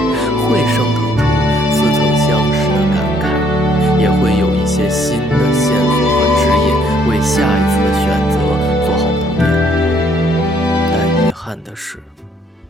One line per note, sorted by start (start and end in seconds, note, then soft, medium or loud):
0.00 1.13 A1 medium
0.00 1.14 A2 medium
0.00 1.13 C3 medium
0.00 1.14 C3 medium
0.00 1.13 E3 medium
0.00 0.14 C4 medium
0.00 1.14 E4 medium
0.00 0.14 A4 medium
0.00 1.14 A4 medium
0.00 0.14 E5 medium
0.00 0.15 C6 loud
0.13 1.18 B3 medium
0.13 0.66 F#4 medium
0.13 1.16 D5 loud
0.13 1.16 B5 loud
0.66 1.18 E4 medium
1.17 5.31 D2 medium
1.17 5.28 D2 medium
1.17 5.32 F#3 medium
1.17 2.68 A3 medium
1.17 1.57 D4 medium
1.17 5.31 D4 medium
1.17 1.57 F#4 medium
1.17 3.05 F#4 medium
1.17 5.29 A4 medium
1.17 2.68 D5 loud
1.17 2.72 A5 loud
2.70 2.96 G3 medium
2.70 2.97 B4 medium
2.70 2.98 G5 medium
2.96 3.23 E3 medium
2.96 3.22 G4 medium
2.96 3.25 E5 medium
3.22 4.79 F#3 medium
3.22 5.27 D4 medium
3.22 3.63 D4 medium
3.22 5.28 F#4 medium
3.22 3.63 F#4 medium
3.22 4.24 A4 medium
3.22 4.76 A4 medium
3.22 5.28 A4 medium
3.22 4.52 F#5 loud
4.27 4.79 B4 medium
4.78 5.32 D3 medium
4.78 5.31 F#4 medium
4.78 5.32 A4 medium
4.78 5.13 D5 medium
5.31 9.34 D2 medium
5.31 9.35 D2 medium
5.31 9.35 A3 medium
5.31 6.82 B3 medium
5.31 5.72 D4 medium
5.31 9.35 D4 medium
5.31 5.84 G4 medium
5.31 5.71 A4 medium
5.31 9.35 A4 medium
5.31 6.81 D5 loud
5.31 6.85 B5 loud
5.83 6.34 F#4 medium
6.34 6.84 G4 medium
6.84 7.36 A3 medium
6.84 8.34 A4 medium
6.84 7.35 C5 medium
6.84 7.37 A5 medium
7.35 8.38 G3 medium
7.35 7.75 D4 medium
7.35 9.35 D4 medium
7.35 7.75 A4 medium
7.35 9.35 A4 medium
7.35 8.35 B4 medium
7.35 9.35 B4 soft
7.35 8.38 G5 loud
8.37 9.39 F#3 medium
8.37 9.37 A4 medium
8.37 9.23 B4 medium
8.37 9.11 F#5 loud
9.38 11.30 E2 medium
9.38 10.37 E3 medium
9.38 11.30 B3 medium
9.38 11.30 D4 medium
9.38 9.78 D4 medium
9.38 10.39 G4 medium
9.38 9.78 G4 medium
9.38 11.30 G4 medium
9.38 9.89 G4 medium
9.38 10.41 E5 loud
9.88 10.39 A4 medium
10.39 11.16 G3 medium
10.39 11.30 B4 medium
10.39 11.15 B4 loud
10.39 11.15 G5 loud
11.15 11.30 A3 medium
11.15 11.30 C5 medium
11.15 11.30 A5 medium